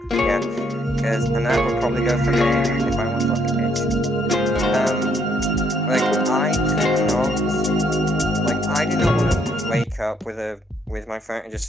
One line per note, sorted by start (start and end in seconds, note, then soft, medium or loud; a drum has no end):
0.11 4.55 C#3 medium
0.11 9.84 G#3 medium
0.11 1.48 A#3 medium
0.11 1.50 F4 medium
0.11 9.84 F5 medium
0.11 shaker soft
0.15 4.55 A#3 medium
0.15 4.55 F4 medium
0.15 1.51 G#4 medium
0.15 1.52 C#5 medium
0.15 9.84 F6 medium
0.30 shaker soft
0.42 high bongo medium
0.42 shaker medium
0.57 high bongo medium
0.57 shaker soft
0.70 shaker soft
0.98 shaker medium
1.13 shaker soft
1.25 shaker soft
1.50 2.32 A#3 medium
1.50 2.33 F4 medium
1.50 shaker medium
1.55 2.34 G#4 medium
1.55 2.36 C#5 medium
1.68 shaker soft
1.81 shaker soft
2.09 shaker medium
2.24 shaker soft
2.33 4.26 A#3 medium
2.33 4.28 F4 medium
2.33 shaker soft
2.38 4.29 G#4 medium
2.38 4.30 C#5 medium
2.52 shaker soft
2.65 high bongo medium
2.65 shaker medium
2.80 high bongo medium
2.80 shaker soft
2.92 shaker soft
3.20 shaker medium
3.35 shaker soft
3.48 shaker soft
3.76 shaker medium
3.91 shaker soft
4.03 shaker soft
4.30 4.55 A#3 medium
4.30 4.56 F4 medium
4.30 4.57 G#4 medium
4.30 4.57 C5 medium
4.30 shaker medium
4.46 shaker soft
4.55 9.00 D#3 medium
4.55 5.93 G#3 medium
4.55 8.99 C4 medium
4.55 5.94 D#4 medium
4.55 8.99 F#4 medium
4.55 shaker soft
4.61 5.96 F#4 medium
4.61 5.97 C5 medium
4.74 shaker soft
4.87 high bongo medium
4.87 shaker medium
5.02 high bongo medium
5.02 shaker soft
5.15 shaker soft
5.42 shaker medium
5.57 shaker soft
5.70 shaker soft
5.94 6.76 G#3 medium
5.94 6.78 D#4 medium
5.94 shaker medium
5.99 6.79 F#4 medium
5.99 6.80 C5 medium
6.13 shaker soft
6.25 shaker soft
6.53 shaker medium
6.68 shaker soft
6.78 8.71 G#3 medium
6.78 8.72 D#4 medium
6.78 shaker soft
6.83 8.73 F#4 medium
6.83 8.75 C5 medium
6.96 shaker soft
7.09 high bongo medium
7.09 shaker medium
7.24 high bongo medium
7.24 shaker soft
7.37 shaker soft
7.64 shaker medium
7.80 shaker soft
7.92 shaker soft
8.07 shaker soft
8.20 shaker medium
8.35 shaker soft
8.48 high bongo medium
8.48 shaker soft
8.63 shaker soft
8.75 shaker medium
8.91 shaker soft
8.99 9.84 A#3 medium
8.99 9.84 F4 medium
9.03 9.25 A#1 medium
9.03 9.84 C#3 medium
9.03 9.84 A#3 medium
9.03 9.84 F4 medium
9.03 9.84 G#4 medium
9.03 9.84 C#5 medium
9.03 mid tom medium
9.03 shaker soft
9.19 shaker soft
9.31 9.42 F2 medium
9.31 high bongo medium
9.31 shaker medium
9.46 high bongo medium
9.46 shaker soft
9.59 shaker soft
9.74 mid tom medium